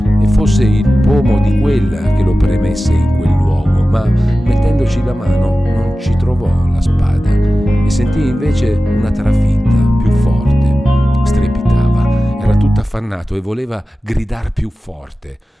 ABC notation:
X:1
M:4/4
L:1/16
Q:"Swing 16ths" 1/4=75
K:Bbdor
V:1 name="Clean electric guitar"
A,,2 G,2 C2 D E G,2 E2 C2 E2 | _G,,2 F,2 A, B, D2 F,2 D2 B,2 F,,2 | F,,2 E,2 A,2 C2 E,2 C2 A,2 C2 | B,,2 A,2 D2 F2 A,2 F2 D2 A,,2 |]
V:2 name="Fingered electric bass" clef=bass
A,,,2 A,,,2 C,,2 A,,,4 G,,,4 E,,,2 | _G,,,2 G,,,2 B,,,2 A,,,4 G,,,4 F,,,2 | F,,,2 F,,,2 A,,,2 G,,,4 F,,,4 A,,,2 | B,,,2 B,,,2 D,,2 C,,4 B,,,4 A,,,2 |]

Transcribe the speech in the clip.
e fosse il pomo di quella che lo premesse in quel luogo, ma mettendoci la mano non ci trovò la spada e sentì invece una trafitta più forte. Strepitava, era tutto affannato e voleva gridar più forte,